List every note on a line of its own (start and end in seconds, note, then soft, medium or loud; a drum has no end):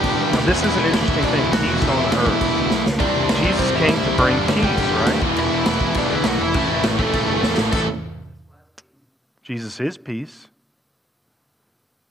0.00 0.15 G1 loud
0.00 0.49 G2 medium
0.00 0.46 D3 medium
0.00 0.48 G3 medium
0.00 0.49 B3 loud
0.00 0.47 D4 medium
0.00 0.45 G4 medium
0.00 0.44 G5 loud
0.00 kick loud
0.00 crash medium
0.17 0.28 E1 loud
0.32 0.50 D2 loud
0.32 snare loud
0.32 crash medium
0.47 0.59 E1 loud
0.47 0.93 E2 medium
0.47 0.92 B2 loud
0.47 0.91 E3 loud
0.47 0.92 G#3 loud
0.47 0.93 B3 loud
0.47 0.93 E4 loud
0.47 kick loud
0.61 0.73 E1 loud
0.61 0.91 E4 medium
0.61 0.91 E5 loud
0.61 crash medium
0.76 0.88 E1 medium
0.90 1.02 E1 loud
0.90 1.66 E2 medium
0.90 1.67 B2 medium
0.90 1.65 E3 medium
0.90 1.65 G#3 medium
0.90 1.66 B3 medium
0.90 1.68 E4 medium
0.90 1.21 E4 medium
0.90 1.21 E5 loud
0.90 snare loud
0.90 crash medium
0.95 1.69 E3 medium
1.08 1.19 E1 medium
1.08 kick loud
1.23 1.34 E1 loud
1.23 1.37 D4 medium
1.23 1.37 D5 medium
1.23 kick loud
1.23 crash medium
1.35 1.47 D2 loud
1.35 1.52 E5 loud
1.40 1.52 E4 medium
1.51 1.62 B1 loud
1.51 1.79 F#4 medium
1.51 1.81 F#5 medium
1.51 snare loud
1.51 crash medium
1.65 1.77 E1 loud
1.65 2.11 E2 loud
1.65 2.11 B2 loud
1.65 2.10 E3 loud
1.65 2.10 G#3 loud
1.65 2.11 B3 loud
1.65 2.13 E4 loud
1.70 2.13 E3 loud
1.81 1.93 E1 loud
1.81 2.09 E4 medium
1.81 2.09 E5 loud
1.81 kick loud
1.81 crash medium
1.96 2.07 E1 loud
2.10 2.22 E1 medium
2.10 2.85 E2 medium
2.10 2.85 B2 medium
2.10 2.84 E3 medium
2.10 2.85 G#3 medium
2.10 2.85 B3 medium
2.10 2.85 E4 medium
2.10 snare loud
2.10 crash medium
2.14 2.86 E3 medium
2.25 2.37 E1 medium
2.25 2.81 E4 medium
2.25 2.81 E5 loud
2.25 kick loud
2.41 2.52 E1 medium
2.41 kick loud
2.41 crash medium
2.56 2.67 D2 medium
2.70 2.82 B1 loud
2.70 snare medium
2.86 2.97 C#2 loud
2.86 snare loud
2.99 3.11 C2 loud
2.99 3.43 C3 loud
2.99 3.44 G3 medium
2.99 3.43 C4 loud
2.99 3.55 D4 medium
2.99 3.41 E4 loud
2.99 3.58 D5 medium
2.99 kick loud
2.99 crash medium
3.16 3.26 C2 medium
3.29 3.41 C2 loud
3.29 snare loud
3.29 crash medium
3.43 3.55 C2 medium
3.43 4.18 C3 medium
3.43 4.18 G3 medium
3.43 4.17 C4 medium
3.43 4.17 E4 medium
3.43 kick loud
3.58 3.70 C2 loud
3.58 3.73 C4 medium
3.58 3.74 C5 loud
3.58 kick loud
3.58 crash medium
3.74 3.85 A1 loud
3.74 3.88 E4 medium
3.74 3.88 E5 loud
3.88 3.99 G2 loud
3.88 4.17 E4 medium
3.88 4.16 E5 loud
3.88 snare loud
3.88 crash medium
4.03 4.14 C2 loud
4.17 4.29 G1 loud
4.17 4.61 G2 loud
4.17 4.62 D3 loud
4.17 4.62 G3 loud
4.17 4.61 B3 loud
4.17 4.46 D4 medium
4.17 4.60 D4 loud
4.17 4.47 D5 medium
4.17 kick loud
4.17 crash medium
4.32 4.44 G1 medium
4.47 4.58 G1 loud
4.47 snare loud
4.47 crash medium
4.62 4.73 G1 medium
4.62 5.22 G2 medium
4.62 5.20 D3 medium
4.62 5.21 G3 medium
4.62 5.21 B3 loud
4.62 5.20 D4 medium
4.62 5.18 G4 medium
4.62 5.19 G5 loud
4.62 kick loud
4.77 4.88 G1 loud
4.77 kick loud
4.77 crash medium
4.92 5.03 E1 loud
5.06 5.17 D#2 loud
5.06 snare loud
5.06 crash medium
5.21 5.32 E1 loud
5.21 5.65 E2 medium
5.21 5.66 B2 loud
5.21 5.64 E3 loud
5.21 5.65 G#3 loud
5.21 5.66 B3 loud
5.21 5.68 E4 loud
5.21 kick loud
5.36 5.47 E1 loud
5.36 5.93 E4 medium
5.36 crash medium
5.40 5.94 E5 loud
5.51 5.62 E1 medium
5.65 5.76 E1 loud
5.65 6.39 E2 medium
5.65 6.40 B2 medium
5.65 6.54 E3 medium
5.65 6.39 G#3 medium
5.65 6.40 B3 medium
5.65 6.57 E4 loud
5.65 snare loud
5.65 crash medium
5.80 5.91 E1 medium
5.80 kick loud
5.94 6.07 E1 loud
5.94 6.11 D4 medium
5.94 kick loud
5.94 crash medium
5.99 6.15 D5 loud
6.10 6.21 D2 loud
6.10 6.26 E4 medium
6.15 6.28 E5 loud
6.24 6.36 B1 loud
6.24 6.40 F#4 medium
6.24 snare loud
6.24 crash medium
6.28 6.42 F#5 loud
6.40 6.54 E1 loud
6.40 6.82 E4 medium
6.40 6.83 E5 medium
6.54 6.65 A1 loud
6.54 6.98 A2 medium
6.54 6.98 E3 loud
6.54 6.98 A3 loud
6.54 6.98 C#4 loud
6.54 6.97 E4 loud
6.54 kick loud
6.54 crash medium
6.68 6.79 A1 medium
6.83 6.95 A1 loud
6.83 snare loud
6.83 crash medium
6.98 7.10 A1 medium
6.98 7.73 A2 medium
6.98 7.72 E3 medium
6.98 7.54 A3 medium
6.98 7.71 A3 medium
6.98 7.72 C#4 medium
6.98 7.72 E4 medium
6.98 7.55 A4 medium
6.98 kick loud
7.13 7.25 A1 loud
7.13 kick loud
7.13 crash medium
7.28 7.39 G1 loud
7.43 7.54 E2 loud
7.43 snare medium
7.57 7.69 A1 loud
7.57 snare loud
7.72 7.86 A1 medium
7.72 7.85 A2 loud
7.72 7.85 E3 loud
7.72 7.84 A3 medium
7.72 7.85 C#4 loud
7.72 7.85 E4 loud
7.72 7.86 A4 medium
7.72 7.85 A4 loud
7.72 kick loud
7.72 crash medium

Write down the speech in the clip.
Now, this is an interesting thing peace on earth. Jesus came to bring peace, right? Jesus is peace.